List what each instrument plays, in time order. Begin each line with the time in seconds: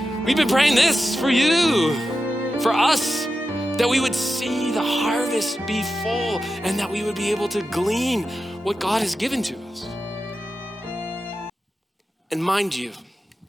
Already playing: grand piano C2 G3 D#4 F4, cello A3, violin A4
0.24 grand piano G3 D#4 F4
0.71 grand piano G3 D#4 F4
1.16 grand piano G3 D#4 F4, cello C4, violin C5
1.62 grand piano A#2, cello A#3, violin A#4
2.08 grand piano A#3 D4 F4, cello C4, violin C5
2.53 grand piano A#3 D4 F4, cello D4, violin D5
3.00 grand piano A#3 D4 F4, cello D#4, violin D#5
3.48 grand piano G2, cello D4, violin D5
3.95 grand piano A#3 D4 F4, cello C4, violin C5
4.44 grand piano A#3 D4 F4, cello D4, violin D5
5.01 grand piano A#3 D4 F4
5.56 grand piano F2, cello G4, violin G5
6.12 grand piano A#3 D4 F4
6.62 grand piano A#3 D4 F4, cello F4, violin F5
7.16 grand piano A#3 D4 F4
7.70 grand piano F2
8.24 grand piano A3 C4 F4
8.77 grand piano A3 C4 F4
9.29 grand piano A3 C4 F4
9.81 grand piano A#1, cello G4, violin D5
10.33 violin D#5
10.84 grand piano F3 A#3 F4, cello F4, violin F5
11.33 violin A5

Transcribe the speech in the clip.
We've been praying this for you, for us, that we would see the harvest be full and that we would be able to glean what God has given to us. And mind you,